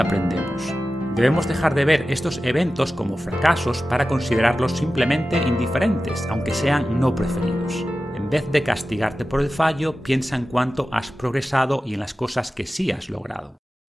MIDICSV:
0, 0, Header, 1, 2, 480
1, 0, Start_track
1, 0, Key_signature, -1, "major"
1, 0, Tempo, 642398
1, 993, Time_signature, 6, 3, 24, 8
1, 993, Tempo, 662252
1, 3393, Tempo, 691244
1, 3873, Tempo, 751880
1, 4353, Tempo, 835655
1, 4833, Tempo, 949367
1, 5313, Tempo, 884956
1, 8298, End_track
2, 0, Start_track
2, 0, Title_t, "Harp"
2, 0, Program_c, 0, 46
2, 0, Note_on_c, 0, 34, 81
2, 0, Note_on_c, 0, 53, 64
2, 0, Note_on_c, 0, 65, 81
2, 0, Note_on_c, 0, 70, 84
2, 0, Note_on_c, 0, 74, 93
2, 0, Note_on_c, 0, 79, 127
2, 29, Note_on_c, 0, 55, 57
2, 33, Note_on_c, 0, 62, 63
2, 35, Note_on_c, 0, 77, 109
2, 41, Note_on_c, 0, 69, 79
2, 271, Note_on_c, 0, 36, 78
2, 274, Note_on_c, 0, 72, 109
2, 281, Note_off_c, 0, 34, 0
2, 282, Note_off_c, 0, 53, 0
2, 283, Note_on_c, 0, 64, 85
2, 285, Note_off_c, 0, 70, 0
2, 286, Note_off_c, 0, 62, 0
2, 286, Note_off_c, 0, 74, 0
2, 288, Note_off_c, 0, 77, 0
2, 291, Note_off_c, 0, 69, 0
2, 293, Note_off_c, 0, 65, 0
2, 507, Note_on_c, 0, 48, 58
2, 509, Note_on_c, 0, 76, 98
2, 518, Note_on_c, 0, 67, 72
2, 740, Note_off_c, 0, 55, 0
2, 749, Note_on_c, 0, 55, 48
2, 755, Note_on_c, 0, 60, 53
2, 862, Note_off_c, 0, 79, 0
2, 871, Note_on_c, 0, 79, 86
2, 880, Note_on_c, 0, 70, 63
2, 987, Note_on_c, 0, 29, 61
2, 994, Note_on_c, 0, 41, 58
2, 999, Note_on_c, 0, 77, 85
2, 1003, Note_on_c, 0, 69, 71
2, 1014, Note_off_c, 0, 48, 0
2, 1014, Note_off_c, 0, 55, 0
2, 1014, Note_off_c, 0, 76, 0
2, 1015, Note_off_c, 0, 36, 0
2, 1018, Note_off_c, 0, 67, 0
2, 1018, Note_off_c, 0, 70, 0
2, 1020, Note_off_c, 0, 64, 0
2, 1079, Note_off_c, 0, 79, 0
2, 1243, Note_on_c, 0, 57, 52
2, 1474, Note_on_c, 0, 48, 47
2, 1704, Note_off_c, 0, 57, 0
2, 1713, Note_on_c, 0, 57, 54
2, 1961, Note_on_c, 0, 53, 47
2, 2189, Note_off_c, 0, 57, 0
2, 2198, Note_on_c, 0, 57, 47
2, 2426, Note_off_c, 0, 29, 0
2, 2427, Note_off_c, 0, 69, 0
2, 2432, Note_on_c, 0, 29, 77
2, 2433, Note_off_c, 0, 41, 0
2, 2438, Note_on_c, 0, 69, 96
2, 2441, Note_off_c, 0, 60, 0
2, 2441, Note_on_c, 0, 41, 72
2, 2445, Note_on_c, 0, 65, 73
2, 2448, Note_off_c, 0, 48, 0
2, 2450, Note_on_c, 0, 60, 71
2, 2665, Note_off_c, 0, 57, 0
2, 2674, Note_on_c, 0, 57, 61
2, 2913, Note_on_c, 0, 48, 56
2, 2915, Note_on_c, 0, 74, 89
2, 3122, Note_off_c, 0, 72, 0
2, 3147, Note_off_c, 0, 57, 0
2, 3152, Note_off_c, 0, 65, 0
2, 3152, Note_on_c, 0, 72, 101
2, 3156, Note_off_c, 0, 69, 0
2, 3156, Note_on_c, 0, 57, 58
2, 3161, Note_on_c, 0, 65, 73
2, 3165, Note_on_c, 0, 69, 72
2, 3323, Note_off_c, 0, 74, 0
2, 3390, Note_off_c, 0, 53, 0
2, 3398, Note_on_c, 0, 53, 60
2, 3617, Note_off_c, 0, 77, 0
2, 3620, Note_off_c, 0, 57, 0
2, 3625, Note_on_c, 0, 77, 125
2, 3629, Note_on_c, 0, 57, 70
2, 3857, Note_off_c, 0, 29, 0
2, 3865, Note_off_c, 0, 41, 0
2, 3865, Note_on_c, 0, 29, 82
2, 3870, Note_off_c, 0, 72, 0
2, 3871, Note_on_c, 0, 41, 81
2, 3875, Note_on_c, 0, 76, 127
2, 3878, Note_on_c, 0, 72, 106
2, 3884, Note_on_c, 0, 70, 98
2, 3890, Note_off_c, 0, 77, 0
2, 3892, Note_off_c, 0, 57, 0
2, 3893, Note_off_c, 0, 48, 0
2, 3894, Note_off_c, 0, 53, 0
2, 3895, Note_off_c, 0, 65, 0
2, 3897, Note_off_c, 0, 69, 0
2, 4117, Note_on_c, 0, 58, 69
2, 4353, Note_on_c, 0, 48, 56
2, 4356, Note_on_c, 0, 74, 113
2, 4581, Note_off_c, 0, 72, 0
2, 4582, Note_off_c, 0, 58, 0
2, 4587, Note_on_c, 0, 58, 64
2, 4590, Note_on_c, 0, 72, 103
2, 4593, Note_on_c, 0, 67, 91
2, 4596, Note_on_c, 0, 64, 81
2, 4758, Note_off_c, 0, 74, 0
2, 4837, Note_on_c, 0, 53, 62
2, 4955, Note_off_c, 0, 29, 0
2, 4961, Note_on_c, 0, 29, 77
2, 4995, Note_off_c, 0, 60, 0
2, 5020, Note_on_c, 0, 36, 59
2, 5075, Note_off_c, 0, 53, 0
2, 5076, Note_off_c, 0, 58, 0
2, 5077, Note_off_c, 0, 70, 0
2, 5079, Note_on_c, 0, 53, 60
2, 5083, Note_on_c, 0, 58, 59
2, 5083, Note_on_c, 0, 70, 87
2, 5137, Note_on_c, 0, 57, 60
2, 5197, Note_on_c, 0, 60, 61
2, 5253, Note_on_c, 0, 65, 58
2, 5315, Note_on_c, 0, 69, 80
2, 5333, Note_off_c, 0, 41, 0
2, 5333, Note_off_c, 0, 48, 0
2, 5333, Note_off_c, 0, 76, 0
2, 5336, Note_off_c, 0, 67, 0
2, 5337, Note_off_c, 0, 58, 0
2, 5337, Note_off_c, 0, 70, 0
2, 5338, Note_off_c, 0, 64, 0
2, 6684, Note_off_c, 0, 72, 0
2, 7110, Note_off_c, 0, 29, 0
2, 7173, Note_off_c, 0, 36, 0
2, 7238, Note_off_c, 0, 53, 0
2, 7299, Note_off_c, 0, 57, 0
2, 7363, Note_off_c, 0, 60, 0
2, 7423, Note_off_c, 0, 65, 0
2, 7489, Note_off_c, 0, 69, 0
2, 8298, End_track
0, 0, End_of_file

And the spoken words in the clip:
aprendemos. Debemos dejar de ver estos eventos como fracasos para considerarlos simplemente indiferentes, aunque sean no preferidos. En vez de castigarte por el fallo, piensa en cuánto has progresado y en las cosas que sí has logrado.